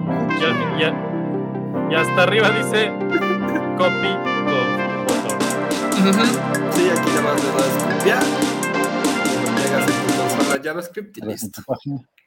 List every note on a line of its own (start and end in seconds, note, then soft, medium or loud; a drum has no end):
0.00 4.84 C3 medium
0.00 1.72 E3 medium
0.00 0.07 G3 medium
0.00 0.08 A#3 medium
0.00 0.09 C4 medium
0.00 0.10 D4 medium
0.00 4.84 D4 medium
0.00 0.11 E4 medium
0.00 5.05 A#4 medium
0.07 0.68 G3 medium
0.07 0.68 A#3 medium
0.07 0.69 C4 medium
0.07 0.13 C4 medium
0.07 0.69 D4 medium
0.11 0.70 E4 medium
0.19 0.26 A#4 medium
0.29 0.40 E4 medium
0.29 0.38 C5 medium
0.40 0.71 D5 medium
0.50 0.57 G4 medium
0.61 0.65 A#4 medium
0.69 1.72 G3 medium
0.69 1.72 A#3 medium
0.69 1.73 C4 medium
0.69 1.73 D4 medium
0.69 0.75 G4 medium
0.73 1.74 E4 medium
0.92 0.96 C4 medium
1.03 1.09 A#4 medium
1.13 1.23 E4 medium
1.34 1.41 G4 loud
1.45 1.48 A#4 medium
1.55 1.59 G4 medium
1.73 2.34 G3 medium
1.73 4.85 G3 medium
1.73 2.35 A#3 medium
1.73 2.35 C4 medium
1.73 1.79 C4 medium
1.73 2.36 D4 medium
1.77 2.36 F4 loud
1.86 1.93 A#4 medium
1.96 2.06 F4 medium
1.96 2.05 C5 medium
2.07 2.21 C5 medium
2.17 2.24 G4 loud
2.28 2.32 A#4 medium
2.36 3.39 G3 medium
2.36 3.39 A#3 medium
2.36 3.40 C4 medium
2.36 3.40 D4 medium
2.36 2.42 G4 loud
2.40 3.41 F4 medium
2.49 2.62 F5 medium
2.59 2.63 C4 medium
2.70 2.76 A#4 medium
2.80 2.90 F4 medium
3.00 3.07 G4 loud
3.11 3.15 A#4 medium
3.11 3.19 F5 medium
3.21 3.25 G4 medium
3.21 3.35 D5 medium
3.40 4.01 G3 medium
3.40 4.02 A#3 medium
3.40 4.02 C4 medium
3.40 3.46 C4 medium
3.40 4.03 D4 medium
3.44 4.03 F4 loud
3.53 3.59 A#4 medium
3.63 3.73 F4 medium
3.84 3.91 G4 medium
3.84 4.15 F5 medium
3.95 3.98 A#4 medium
4.04 4.44 G3 medium
4.04 4.44 A#3 medium
4.04 4.44 C4 medium
4.04 4.44 D4 medium
4.04 4.45 F4 medium
4.04 4.09 G4 loud
4.25 4.29 C4 medium
4.25 4.40 D5 medium
4.25 swell medium
4.36 4.42 A#4 medium
4.45 4.75 G3 medium
4.45 4.75 A#3 medium
4.45 4.75 C4 medium
4.45 4.53 D4 loud
4.45 4.75 D4 medium
4.45 4.76 F4 medium
4.45 4.76 D5 medium
4.67 4.77 D4 medium
4.77 5.05 G3 medium
4.77 5.06 A#3 medium
4.77 5.06 C4 medium
4.77 5.07 D4 medium
4.77 5.07 E4 medium
4.77 4.84 C5 medium
4.77 4.82 D5 medium
4.88 4.95 C4 medium
4.88 4.95 C5 medium
4.99 5.02 C5 medium
5.07 8.39 C3 medium
5.07 8.39 E3 medium
5.07 5.68 G3 medium
5.07 5.68 A#3 medium
5.07 5.19 A#3 medium
5.07 5.69 C4 medium
5.07 10.55 D4 medium
5.07 5.19 D4 medium
5.07 5.69 D4 medium
5.07 5.70 E4 medium
5.07 5.19 G4 medium
5.07 8.39 A#4 medium
5.07 5.19 C5 medium
5.07 5.19 E5 medium
5.07 snare soft
5.07 closed hi-hat medium
5.07 riser medium
5.30 5.38 C5 medium
5.30 closed hi-hat medium
5.40 6.10 A#3 medium
5.40 6.10 D4 medium
5.40 6.10 G4 medium
5.40 6.10 C5 medium
5.40 5.54 C5 medium
5.40 6.10 E5 loud
5.40 snare soft
5.50 closed hi-hat medium
5.69 6.72 G3 medium
5.69 6.72 A#3 medium
5.69 6.73 C4 medium
5.69 6.73 D4 medium
5.69 6.74 E4 medium
5.69 snare soft
5.69 closed hi-hat medium
5.82 5.96 E5 medium
5.92 snare soft
5.92 closed hi-hat medium
6.13 7.04 A#3 medium
6.13 7.04 D4 medium
6.13 7.04 G4 medium
6.13 7.04 C5 medium
6.13 6.27 C5 medium
6.13 7.04 E5 medium
6.13 closed hi-hat medium
6.24 snare soft
6.24 high woodblock medium
6.34 closed hi-hat medium
6.55 closed hi-hat medium
6.55 high woodblock medium
6.73 7.34 G3 medium
6.73 7.35 A#3 medium
6.73 7.35 C4 medium
6.73 7.36 D4 medium
6.73 7.36 E4 loud
6.73 snare soft
6.73 closed hi-hat medium
6.96 7.05 C5 medium
6.96 closed hi-hat medium
7.07 7.88 A#3 medium
7.07 7.88 D4 medium
7.07 7.88 G4 medium
7.07 7.88 C5 medium
7.07 7.38 D5 medium
7.07 7.88 E5 loud
7.07 snare soft
7.17 closed hi-hat medium
7.36 8.39 G3 medium
7.36 8.39 A#3 medium
7.36 8.40 C4 medium
7.36 8.40 D4 medium
7.36 8.41 E4 medium
7.36 snare medium
7.36 closed hi-hat medium
7.59 snare medium
7.59 closed hi-hat medium
7.80 closed hi-hat medium
7.90 8.19 A#3 medium
7.90 8.19 D4 medium
7.90 8.19 G4 medium
7.90 8.19 C5 medium
7.90 8.19 G5 loud
7.90 high woodblock medium
8.00 closed hi-hat medium
8.21 8.30 A#3 medium
8.21 8.30 D4 medium
8.21 8.30 G4 medium
8.21 8.30 C5 medium
8.21 8.30 G5 medium
8.21 snare medium
8.21 closed hi-hat medium
8.32 8.41 A#3 medium
8.32 8.41 D4 medium
8.32 8.41 G4 medium
8.32 8.41 C5 medium
8.32 8.41 G5 medium
8.40 10.55 C3 medium
8.40 9.01 G3 medium
8.40 10.55 G3 medium
8.40 9.02 A#3 medium
8.40 8.52 A#3 medium
8.40 9.02 C4 medium
8.40 8.52 D4 medium
8.40 9.03 D4 medium
8.40 9.03 F4 loud
8.40 8.52 G4 medium
8.40 10.55 A#4 medium
8.40 8.52 C5 medium
8.40 8.52 F5 medium
8.40 snare medium
8.40 closed hi-hat medium
8.63 8.72 C5 medium
8.63 closed hi-hat medium
8.74 9.44 A#3 medium
8.74 9.44 D4 medium
8.74 9.44 G4 medium
8.74 9.44 C5 medium
8.74 8.88 C5 medium
8.74 9.44 F5 loud
8.84 closed hi-hat medium
9.03 10.05 G3 medium
9.03 10.06 A#3 medium
9.03 10.06 C4 medium
9.03 10.07 D4 medium
9.03 snare medium
9.03 closed hi-hat medium
9.07 10.07 F4 medium
9.15 9.29 F5 medium
9.25 snare medium
9.25 closed hi-hat medium
9.46 10.38 A#3 medium
9.46 10.38 D4 medium
9.46 10.38 G4 medium
9.46 10.38 C5 medium
9.46 10.38 F5 medium
9.46 closed hi-hat medium
9.57 snare medium
9.57 high woodblock medium
9.67 closed hi-hat medium
9.78 9.86 F5 medium
9.88 10.02 D5 medium
9.88 snare medium
9.88 closed hi-hat medium
9.88 high woodblock medium
10.07 10.55 G3 medium
10.07 10.55 A#3 medium
10.07 10.55 C4 medium
10.07 10.55 D4 medium
10.07 snare medium
10.07 closed hi-hat medium
10.11 10.55 F4 medium
10.30 closed hi-hat medium
10.40 10.55 A#3 medium
10.40 10.55 D4 medium
10.40 10.55 G4 medium
10.40 10.55 C5 medium
10.40 10.55 F5 loud
10.40 snare medium
10.50 10.55 F5 medium
10.50 closed hi-hat medium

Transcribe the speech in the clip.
Y, al fi- y a- y hasta arriba dice copy code, un botón. Sí, aquí nada más le das copiar y lo Listo. pegas en tu consola JavaScript y listo.